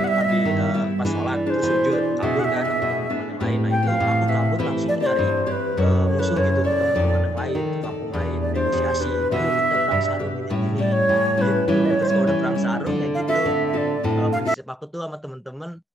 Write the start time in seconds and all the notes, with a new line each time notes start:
Already playing: C3 G3 B3 E4
0.04 E5 F#5
0.21 D#5 E5
0.28 G3 B3 E4
0.45 G2 D#3
0.74 G3 B3 E4
1.05 E3 B3 D4 G#4
1.33 D5
1.46 D4 G#4 D5
1.50 C5
1.63 B2 E3
1.92 B3 D4 G#4 D5
2.22 B2 E3 B3 D4 G#4 E5
2.39 F#5
2.44 E5
2.56 D#5
2.61 B3 D4 G#4 E5
2.82 B2
3.10 B3 D4 G#4
3.40 A2 A3 C4 G4 B4
3.70 G5
3.82 C4 G4 B4 G5
3.87 F5
4.00 A2 E3
4.27 C4 G4 B4 E5
4.58 E3 A3 C4 G4 B4
4.88 D5
5.00 C4 G4 D5
5.06 C5
5.17 G2 E3
5.46 C4 G4 B4 C#5
5.52 B4
5.77 F#2 F#3 E4 A4 C#5
6.06 C#5
6.18 E4 A4 B4 C#5
6.36 F#2 C#3 C#5
6.64 E4 A4 C#5 D5
6.95 F2 F3 D#4 A4 D5
7.37 D#4 A4 D5
7.54 C3 D#3
7.83 D#4 A4 D5
8.14 E2 E3 D4 G4 B4
8.42 D5
8.55 D4 G4 C5
8.73 E2 B2
9.01 D4 G4 B4
9.31 B2 E3 D4 G4 B4 E5
9.73 D4 G4 B4
9.91 G2 B2
10.19 D4 G4 B4
10.50 A2 G3 C#4 E4
10.78 G3 C#4 E4 D5
10.92 C#5
11.09 A2 E3
11.37 G3 C#4 E4 C#5
11.42 B4
11.68 A2 E3 G3 C#4 E4 C#5
11.86 D#5
11.91 C#5
12.03 C5
12.08 G3 C#4 E4 C#5
12.27 E3
12.55 G3 C#4 E4
12.86 D3 C4 F4 A4
13.15 F5
13.28 C4 F4 A4 E5
13.45 A2 D3
13.68 E5
13.73 C4 F4 A4 E5
13.78 D5
14.03 A2 D3 C4 F4 A4
14.32 F5
14.45 C4 F4 A4 E5